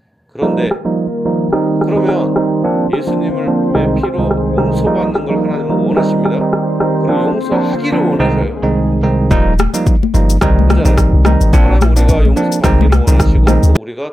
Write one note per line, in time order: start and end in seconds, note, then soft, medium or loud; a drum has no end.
0.42 1.52 D#3 medium
0.42 0.64 F3 medium
0.42 0.64 G3 medium
0.42 2.62 G3 medium
0.42 1.52 A#3 medium
0.42 0.64 A#3 medium
0.42 0.64 D#4 loud
0.42 1.52 F4 medium
0.42 1.52 A#4 medium
0.42 shaker medium
0.70 cross-stick medium
0.70 shaker medium
0.85 1.05 F3 medium
0.85 1.05 G3 medium
0.85 1.06 A#3 medium
0.85 1.06 D#4 medium
0.85 shaker medium
0.98 shaker medium
1.25 1.47 F3 medium
1.25 1.47 G3 medium
1.25 1.47 A#3 medium
1.25 1.47 D#4 medium
1.25 shaker medium
1.41 shaker medium
1.53 1.93 D#3 medium
1.53 2.63 D#3 medium
1.53 1.93 G3 medium
1.53 2.63 C4 medium
1.53 1.93 C4 medium
1.53 1.93 D#4 medium
1.53 2.63 G4 medium
1.53 2.63 C5 medium
1.53 cross-stick medium
1.53 shaker medium
1.81 cross-stick medium
1.81 shaker soft
1.96 2.34 D#3 medium
1.96 2.34 G3 medium
1.96 2.34 C4 medium
1.96 2.34 D#4 medium
1.96 shaker medium
2.09 cross-stick medium
2.09 shaker medium
2.36 2.62 D#3 medium
2.36 2.62 G3 medium
2.36 2.62 C4 medium
2.36 2.63 D#4 medium
2.36 cross-stick medium
2.36 shaker medium
2.52 shaker medium
2.64 3.74 D3 medium
2.64 2.86 F3 medium
2.64 2.86 A#3 medium
2.64 3.74 A#3 medium
2.64 4.84 C4 medium
2.64 2.86 C4 medium
2.64 2.86 D4 loud
2.64 3.74 F4 medium
2.64 4.84 C5 medium
2.64 shaker medium
2.92 cross-stick medium
2.92 shaker medium
3.07 3.27 F3 medium
3.07 3.27 A#3 medium
3.07 3.28 C4 medium
3.07 3.28 D4 medium
3.07 shaker medium
3.20 shaker medium
3.47 3.69 F3 medium
3.47 3.69 A#3 medium
3.47 3.69 C4 medium
3.47 3.69 D4 medium
3.47 shaker medium
3.63 shaker medium
3.75 3.97 C2 medium
3.75 4.85 C2 medium
3.75 3.97 D#3 medium
3.75 7.05 D#3 medium
3.75 4.85 G#3 medium
3.75 3.97 G#3 medium
3.75 3.97 C4 medium
3.75 3.97 D#4 medium
3.75 4.85 G#4 medium
3.75 cross-stick medium
3.75 shaker medium
4.03 cross-stick medium
4.03 shaker soft
4.18 4.56 C2 medium
4.18 4.56 D#3 medium
4.18 4.56 G#3 medium
4.18 4.56 C4 medium
4.18 4.56 D#4 medium
4.18 shaker medium
4.31 cross-stick medium
4.31 shaker medium
4.58 4.84 C2 medium
4.58 4.84 D#3 medium
4.58 4.85 G#3 medium
4.58 4.85 C4 medium
4.58 4.85 D#4 medium
4.58 cross-stick medium
4.58 shaker medium
4.74 shaker medium
4.86 5.08 F3 medium
4.86 5.08 G3 medium
4.86 7.07 G3 medium
4.86 5.08 A#3 medium
4.86 5.97 A#3 medium
4.86 5.08 D#4 loud
4.86 5.97 F4 medium
4.86 5.97 A#4 medium
4.86 shaker medium
5.14 cross-stick medium
5.14 shaker medium
5.29 5.50 F3 medium
5.29 5.50 G3 medium
5.29 5.50 A#3 medium
5.29 5.50 D#4 medium
5.29 shaker medium
5.42 shaker medium
5.70 5.91 F3 medium
5.70 5.91 G3 medium
5.70 5.92 A#3 medium
5.70 5.92 D#4 medium
5.70 shaker medium
5.85 shaker medium
5.97 6.37 D#3 medium
5.97 6.37 G3 medium
5.97 9.28 C4 medium
5.97 6.37 C4 medium
5.97 6.37 D#4 loud
5.97 7.08 G4 medium
5.97 9.28 C5 medium
5.97 cross-stick medium
5.97 shaker medium
6.25 cross-stick medium
6.25 shaker soft
6.40 6.78 D#3 medium
6.40 6.78 G3 medium
6.40 6.78 C4 medium
6.40 6.78 D#4 medium
6.40 shaker medium
6.53 cross-stick medium
6.53 shaker medium
6.80 7.07 D#3 medium
6.80 7.07 G3 medium
6.80 7.07 C4 medium
6.80 7.07 D#4 medium
6.80 cross-stick medium
6.80 shaker medium
6.96 shaker medium
7.09 8.19 D3 medium
7.09 7.30 F3 medium
7.09 7.30 A#3 medium
7.09 8.19 A#3 medium
7.09 7.30 C4 medium
7.09 7.31 D4 loud
7.09 8.19 F4 medium
7.52 7.72 F3 medium
7.52 7.72 A#3 medium
7.52 7.72 C4 medium
7.52 7.72 D4 medium
7.92 8.14 F3 medium
7.92 8.14 A#3 medium
7.92 8.14 C4 medium
7.92 8.14 D4 medium
8.20 8.41 C2 medium
8.20 9.30 C2 medium
8.20 8.41 D#3 medium
8.20 9.30 D#3 medium
8.20 9.30 G#3 medium
8.20 8.42 G#3 medium
8.20 8.42 C4 medium
8.20 8.42 D#4 medium
8.20 9.30 G#4 medium
8.63 9.00 C2 medium
8.63 9.00 D#3 medium
8.63 9.00 G#3 medium
8.63 9.00 C4 medium
8.63 9.00 D#4 medium
9.03 9.29 C2 medium
9.03 9.29 D#3 medium
9.03 9.29 G#3 medium
9.03 9.29 C4 medium
9.03 9.29 D#4 medium
9.31 9.67 D#1 loud
9.31 9.52 F3 medium
9.31 9.52 G3 medium
9.31 9.53 A#3 medium
9.31 9.53 D#4 loud
9.31 kick loud
9.31 low conga medium
9.31 shaker medium
9.59 cross-stick medium
9.59 high conga medium
9.59 shaker medium
9.74 9.94 F3 medium
9.74 9.94 G3 medium
9.74 9.94 A#3 medium
9.74 9.94 D#4 medium
9.74 shaker medium
9.87 kick loud
9.87 shaker medium
10.03 high conga medium
10.14 10.38 G1 loud
10.14 10.36 F3 medium
10.14 10.36 G3 medium
10.14 10.36 A#3 medium
10.14 10.36 D#4 medium
10.14 shaker medium
10.30 shaker medium
10.41 10.78 C2 loud
10.41 10.81 D#3 medium
10.41 10.81 G3 medium
10.41 10.82 C4 medium
10.41 10.82 D#4 loud
10.41 kick loud
10.41 cross-stick medium
10.41 low conga medium
10.41 shaker medium
10.59 high conga medium
10.70 cross-stick medium
10.70 high conga medium
10.70 shaker soft
10.85 11.09 A#1 medium
10.85 11.22 D#3 medium
10.85 11.22 G3 medium
10.85 11.23 C4 medium
10.85 11.23 D#4 medium
10.85 shaker medium
10.98 kick loud
10.98 cross-stick medium
10.98 shaker medium
11.13 11.36 C2 medium
11.25 11.51 D#3 medium
11.25 11.51 G3 medium
11.25 11.51 C4 medium
11.25 11.51 D#4 medium
11.25 cross-stick medium
11.25 high conga medium
11.25 shaker medium
11.41 11.51 G#1 medium
11.41 shaker medium
11.53 12.33 A#1 loud
11.53 11.75 F3 medium
11.53 11.75 A#3 medium
11.53 11.75 C4 medium
11.53 11.75 D4 loud
11.53 kick loud
11.53 low conga medium
11.53 shaker medium
11.81 cross-stick medium
11.81 high conga medium
11.81 shaker medium
11.96 12.16 F3 medium
11.96 12.17 A#3 medium
11.96 12.17 C4 medium
11.96 12.17 D4 medium
11.96 shaker medium
12.09 kick loud
12.09 shaker medium
12.25 high conga medium
12.36 12.58 F3 medium
12.36 12.58 A#3 medium
12.36 12.58 C4 medium
12.36 12.58 D4 medium
12.36 shaker medium
12.52 shaker medium
12.64 13.01 C2 loud
12.64 12.86 D#3 medium
12.64 12.86 G#3 medium
12.64 12.86 C4 medium
12.64 12.86 D#4 loud
12.64 kick loud
12.64 cross-stick medium
12.64 low conga medium
12.64 shaker medium
12.81 high conga medium
12.92 cross-stick medium
12.92 high conga medium
12.92 shaker soft
13.07 13.31 C2 medium
13.07 13.45 D#3 medium
13.07 13.45 G#3 medium
13.07 13.45 C4 medium
13.07 13.45 D#4 medium
13.07 shaker medium
13.20 kick medium
13.20 cross-stick medium
13.20 shaker medium
13.35 13.59 A#1 medium
13.47 13.73 D#3 medium
13.47 13.73 G#3 medium
13.47 13.74 C4 medium
13.47 13.74 D#4 medium
13.47 cross-stick medium
13.47 high conga medium
13.47 shaker medium
13.63 13.74 D2 medium
13.63 shaker medium